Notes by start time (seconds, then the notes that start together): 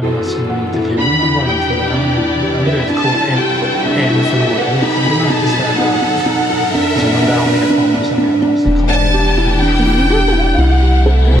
Already playing: F#2 E3 C4 E4 F#4 A4, riser
0.02 E4
0.26 F#4
0.50 F#5
0.74 E4
0.98 E2 D4 G4 B5
1.22 E4
1.46 G4 G5
1.70 B4
1.94 D4 D5
2.18 E4
2.42 G4
2.66 B4 E5
2.90 C3 G3 D4 E4 A4 A5
3.14 E4
3.38 G4 G5
3.62 B4
3.86 D4 E5
4.10 E4
4.34 G4
4.58 B4 F#5
4.82 B2 F#3 D#4 B5
5.06 D#4
5.30 D#4 A5
5.54 D#4
5.78 D#4 F#5
6.02 D#4
6.26 D#4 F#5
6.50 D#4
6.73 F#2 E3 C4 D4 A4 E5
6.98 D4
7.22 D4
7.46 D4
7.70 D4
7.94 D4
8.18 D4
8.42 D4
8.66 E1 E3 B3 D4 G4
8.90 D5 A5
9.14 G4
9.38 E4
9.61 D4 G5
9.86 E4
10.10 G4
10.34 E4
10.58 C2 C3 G3 A3 E4 F#5
10.82 G4
11.06 A4
11.30 C5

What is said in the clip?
i de här små intervjuerna bara för, ja men, ja men du vet, en, en fråga liksom. Det märktes där bara. Alltså de där har mer pondus än vad jag någonsin kommer att hela mitt liv. Och